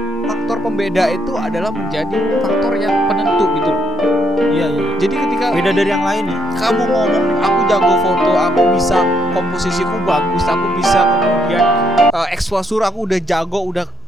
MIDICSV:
0, 0, Header, 1, 4, 480
1, 0, Start_track
1, 0, Tempo, 757576
1, 1109, Time_signature, 3, 2, 24, 8
1, 7668, End_track
2, 0, Start_track
2, 0, Title_t, "Felt piano"
2, 0, Program_c, 0, 0
2, 0, Note_on_c, 0, 62, 39
2, 0, Note_on_c, 0, 70, 70
2, 606, Note_off_c, 0, 70, 0
2, 615, Note_off_c, 0, 62, 0
2, 1348, Note_on_c, 0, 69, 65
2, 1360, Note_on_c, 0, 57, 53
2, 1461, Note_off_c, 0, 69, 0
2, 1464, Note_on_c, 0, 72, 70
2, 1467, Note_off_c, 0, 57, 0
2, 1485, Note_on_c, 0, 60, 57
2, 1578, Note_on_c, 0, 74, 77
2, 1590, Note_off_c, 0, 60, 0
2, 1591, Note_off_c, 0, 72, 0
2, 1600, Note_on_c, 0, 62, 63
2, 1819, Note_off_c, 0, 62, 0
2, 1827, Note_on_c, 0, 79, 83
2, 1832, Note_off_c, 0, 74, 0
2, 1850, Note_on_c, 0, 67, 67
2, 2061, Note_on_c, 0, 77, 80
2, 2064, Note_off_c, 0, 67, 0
2, 2076, Note_off_c, 0, 79, 0
2, 2084, Note_on_c, 0, 65, 65
2, 2295, Note_on_c, 0, 75, 73
2, 2301, Note_off_c, 0, 65, 0
2, 2313, Note_off_c, 0, 77, 0
2, 2323, Note_on_c, 0, 63, 59
2, 2527, Note_on_c, 0, 74, 83
2, 2540, Note_off_c, 0, 63, 0
2, 2550, Note_off_c, 0, 75, 0
2, 2554, Note_on_c, 0, 62, 60
2, 2554, Note_on_c, 0, 70, 59
2, 2557, Note_on_c, 0, 69, 58
2, 2761, Note_off_c, 0, 70, 0
2, 2770, Note_on_c, 0, 70, 81
2, 2775, Note_off_c, 0, 62, 0
2, 2777, Note_off_c, 0, 69, 0
2, 2786, Note_off_c, 0, 74, 0
2, 2794, Note_on_c, 0, 58, 46
2, 2794, Note_on_c, 0, 62, 49
2, 3711, Note_off_c, 0, 70, 0
2, 3722, Note_off_c, 0, 62, 0
2, 3723, Note_off_c, 0, 58, 0
2, 4239, Note_on_c, 0, 69, 67
2, 4243, Note_on_c, 0, 57, 52
2, 4345, Note_off_c, 0, 57, 0
2, 4354, Note_off_c, 0, 69, 0
2, 4359, Note_on_c, 0, 72, 73
2, 4365, Note_on_c, 0, 60, 57
2, 4465, Note_off_c, 0, 60, 0
2, 4473, Note_off_c, 0, 72, 0
2, 4477, Note_on_c, 0, 74, 83
2, 4480, Note_on_c, 0, 62, 63
2, 4694, Note_off_c, 0, 62, 0
2, 4713, Note_on_c, 0, 79, 84
2, 4716, Note_off_c, 0, 74, 0
2, 4716, Note_on_c, 0, 67, 66
2, 4932, Note_off_c, 0, 67, 0
2, 4953, Note_off_c, 0, 79, 0
2, 4956, Note_on_c, 0, 65, 66
2, 4957, Note_on_c, 0, 77, 82
2, 5171, Note_off_c, 0, 65, 0
2, 5195, Note_off_c, 0, 77, 0
2, 5196, Note_on_c, 0, 63, 63
2, 5198, Note_on_c, 0, 75, 86
2, 5411, Note_off_c, 0, 63, 0
2, 5427, Note_on_c, 0, 69, 72
2, 5427, Note_on_c, 0, 72, 66
2, 5430, Note_on_c, 0, 65, 70
2, 5432, Note_on_c, 0, 77, 95
2, 5435, Note_off_c, 0, 75, 0
2, 5646, Note_off_c, 0, 69, 0
2, 5646, Note_off_c, 0, 72, 0
2, 5648, Note_off_c, 0, 65, 0
2, 5671, Note_on_c, 0, 69, 65
2, 5671, Note_on_c, 0, 72, 66
2, 5672, Note_off_c, 0, 77, 0
2, 5674, Note_on_c, 0, 81, 92
2, 6602, Note_off_c, 0, 69, 0
2, 6602, Note_off_c, 0, 72, 0
2, 6604, Note_off_c, 0, 81, 0
2, 6865, Note_on_c, 0, 79, 102
2, 6877, Note_on_c, 0, 74, 72
2, 7109, Note_on_c, 0, 75, 85
2, 7111, Note_off_c, 0, 79, 0
2, 7342, Note_on_c, 0, 77, 95
2, 7353, Note_off_c, 0, 75, 0
2, 7565, Note_off_c, 0, 74, 0
2, 7578, Note_off_c, 0, 77, 0
2, 7588, Note_on_c, 0, 77, 116
2, 7597, Note_on_c, 0, 74, 74
2, 7668, Note_off_c, 0, 74, 0
2, 7668, Note_off_c, 0, 77, 0
2, 7668, End_track
3, 0, Start_track
3, 0, Title_t, "Clean electric guitar"
3, 0, Program_c, 1, 27
3, 0, Note_on_c, 1, 46, 52
3, 0, Note_on_c, 1, 58, 44
3, 151, Note_on_c, 1, 62, 41
3, 383, Note_off_c, 1, 58, 0
3, 621, Note_off_c, 1, 46, 0
3, 628, Note_on_c, 1, 46, 46
3, 864, Note_on_c, 1, 45, 46
3, 869, Note_off_c, 1, 46, 0
3, 1083, Note_off_c, 1, 62, 0
3, 1107, Note_off_c, 1, 45, 0
3, 1112, Note_on_c, 1, 43, 57
3, 1352, Note_on_c, 1, 58, 47
3, 1583, Note_on_c, 1, 55, 52
3, 1831, Note_on_c, 1, 62, 48
3, 2072, Note_on_c, 1, 69, 57
3, 2311, Note_off_c, 1, 62, 0
3, 2518, Note_off_c, 1, 55, 0
3, 2523, Note_off_c, 1, 43, 0
3, 2523, Note_off_c, 1, 58, 0
3, 2553, Note_on_c, 1, 43, 61
3, 2572, Note_off_c, 1, 69, 0
3, 2792, Note_on_c, 1, 58, 50
3, 3030, Note_on_c, 1, 55, 52
3, 3266, Note_on_c, 1, 62, 50
3, 3496, Note_off_c, 1, 62, 0
3, 3499, Note_on_c, 1, 60, 54
3, 3617, Note_off_c, 1, 60, 0
3, 3617, Note_on_c, 1, 62, 44
3, 3736, Note_off_c, 1, 62, 0
3, 3744, Note_on_c, 1, 62, 52
3, 3955, Note_off_c, 1, 62, 0
3, 3957, Note_off_c, 1, 43, 0
3, 3957, Note_off_c, 1, 55, 0
3, 3957, Note_off_c, 1, 58, 0
3, 3976, Note_on_c, 1, 41, 66
3, 4219, Note_on_c, 1, 60, 57
3, 4464, Note_on_c, 1, 53, 60
3, 4708, Note_on_c, 1, 65, 58
3, 4949, Note_on_c, 1, 69, 64
3, 5176, Note_off_c, 1, 65, 0
3, 5178, Note_on_c, 1, 65, 55
3, 5388, Note_off_c, 1, 60, 0
3, 5395, Note_off_c, 1, 69, 0
3, 5412, Note_off_c, 1, 41, 0
3, 5419, Note_on_c, 1, 41, 64
3, 5657, Note_on_c, 1, 60, 57
3, 5896, Note_off_c, 1, 53, 0
3, 5899, Note_on_c, 1, 53, 61
3, 6147, Note_off_c, 1, 65, 0
3, 6149, Note_on_c, 1, 65, 57
3, 6390, Note_on_c, 1, 69, 65
3, 6626, Note_off_c, 1, 65, 0
3, 6637, Note_on_c, 1, 65, 57
3, 6832, Note_off_c, 1, 60, 0
3, 6833, Note_off_c, 1, 53, 0
3, 6838, Note_off_c, 1, 69, 0
3, 6841, Note_off_c, 1, 65, 0
3, 6862, Note_off_c, 1, 41, 0
3, 6871, Note_on_c, 1, 46, 68
3, 6875, Note_on_c, 1, 67, 50
3, 7108, Note_on_c, 1, 58, 51
3, 7347, Note_off_c, 1, 67, 0
3, 7350, Note_on_c, 1, 67, 64
3, 7593, Note_on_c, 1, 62, 55
3, 7668, Note_off_c, 1, 46, 0
3, 7668, Note_off_c, 1, 58, 0
3, 7668, Note_off_c, 1, 62, 0
3, 7668, Note_off_c, 1, 67, 0
3, 7668, End_track
4, 0, Start_track
4, 0, Title_t, "Harmonium"
4, 0, Program_c, 2, 20
4, 3968, Note_on_c, 2, 48, 71
4, 3968, Note_on_c, 2, 57, 62
4, 3968, Note_on_c, 2, 65, 75
4, 3977, Note_on_c, 2, 53, 62
4, 6828, Note_off_c, 2, 48, 0
4, 6828, Note_off_c, 2, 57, 0
4, 6828, Note_off_c, 2, 65, 0
4, 6833, Note_off_c, 2, 53, 0
4, 6868, Note_on_c, 2, 58, 64
4, 6868, Note_on_c, 2, 65, 76
4, 6870, Note_on_c, 2, 50, 68
4, 6871, Note_on_c, 2, 55, 61
4, 7668, Note_off_c, 2, 50, 0
4, 7668, Note_off_c, 2, 55, 0
4, 7668, Note_off_c, 2, 58, 0
4, 7668, Note_off_c, 2, 65, 0
4, 7668, End_track
0, 0, End_of_file